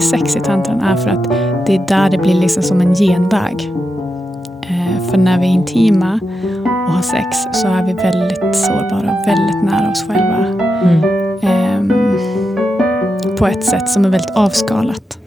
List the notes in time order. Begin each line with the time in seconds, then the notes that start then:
Already playing: A#4
0.00 E3
0.20 D3
0.43 C#3 C#5
0.87 B2 E5
1.09 A#2
1.30 B2 D5
1.53 C#3
1.97 D3
2.19 E3 B4
2.40 A4
2.63 D3 B4
2.86 C#5
3.07 F#3 A#4
3.53 E3
3.75 D3
3.97 C#3
4.86 A#2
5.08 B2
5.31 C#3
5.54 D3
5.76 E3
6.21 F#3
6.43 G3
6.65 B3 B5
7.09 A5
7.32 G5
7.54 A3 F#5
7.98 E5
8.21 D5
8.41 G3 E5
8.63 F#5
9.08 G5
9.29 E3 A5
9.72 G5
10.15 F#3 F#5
10.37 G3
10.59 A#3 E5
10.81 F#3
11.02 G3 D5
11.46 A#3 C#5
11.90 B3 B4
12.12 F#3
12.35 G3
12.57 A3 C#5
12.79 B3 D5
13.01 F#3
13.24 G3
13.45 A3
13.67 B3 F#5
14.12 E5
14.35 D5
14.55 A3 C#5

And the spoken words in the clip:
sex i tantran är för att det är där det blir liksom som en genväg. Eh, för när vi är intima och har sex så är vi väldigt sårbara och väldigt nära oss själva. Mm. Ehm, på ett sätt som är väldigt avskalat.